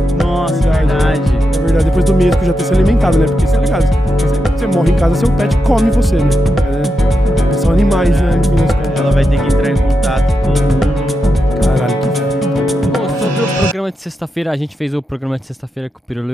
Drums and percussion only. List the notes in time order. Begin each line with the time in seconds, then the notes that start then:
0.09 shaker
0.20 kick, snare, shaker
0.36 shaker
0.48 shaker
0.62 shaker
0.73 kick, shaker
0.89 shaker
1.00 shaker
1.15 shaker
1.26 kick, shaker
1.41 shaker
1.53 shaker
1.68 shaker
1.79 kick, shaker
1.94 shaker
2.06 shaker
2.21 shaker
2.32 kick, snare, shaker
2.48 shaker
2.59 shaker
2.74 shaker
2.85 kick, shaker
3.01 shaker
3.13 shaker
3.27 shaker
3.39 kick, shaker
3.54 shaker
3.66 shaker
3.81 shaker
3.92 kick, shaker
4.07 shaker
4.19 shaker
4.34 shaker
4.45 kick, snare, shaker
4.60 shaker
4.72 shaker
4.87 shaker
4.98 kick, shaker
5.13 shaker
5.25 shaker
5.40 shaker
5.51 kick, shaker
5.66 mid tom, muted conga, shaker
5.78 shaker
5.92 high conga, shaker
6.04 kick, mid tom, shaker
6.19 high conga, shaker
6.30 muted conga, shaker
6.46 mid tom, low conga, shaker
6.57 kick, snare, shaker
6.73 shaker
6.84 mid tom, muted conga, shaker
6.99 shaker
7.10 kick, shaker
7.25 mid tom, shaker
7.38 muted conga, shaker
7.51 high conga, shaker
7.64 kick, mid tom, shaker
7.79 muted conga, shaker
7.91 shaker
8.05 mid tom, shaker
8.17 kick, shaker
8.31 high conga, shaker
8.43 mid tom, muted conga, shaker
8.57 low conga, shaker
8.69 kick, snare, shaker
8.84 mid tom, muted conga, shaker
8.97 shaker
9.11 shaker
9.22 kick, mid tom, shaker
9.37 low conga, shaker
9.49 muted conga, high conga, shaker
9.64 mid tom, shaker
9.76 kick, shaker
9.90 muted conga, shaker
10.03 mid tom, shaker
10.16 high conga, shaker
10.29 kick, shaker
10.43 mid tom, high conga, shaker
10.56 muted conga, shaker
10.70 low conga, shaker
10.82 kick, snare, mid tom, shaker
10.97 shaker
11.08 muted conga, shaker
11.23 mid tom, shaker
11.35 kick, shaker
11.51 shaker
11.62 mid tom, muted conga, shaker
11.76 high conga, shaker
11.89 shaker
12.03 mid tom, muted conga, shaker
12.16 shaker
12.29 high conga, shaker
12.42 mid tom, shaker
12.56 high conga, shaker
12.68 muted conga, shaker
12.83 mid tom, low conga, shaker
12.95 snare, shaker
13.09 muted conga, shaker
13.21 mid tom, shaker
13.36 shaker
13.49 shaker
13.62 mid tom, low conga, shaker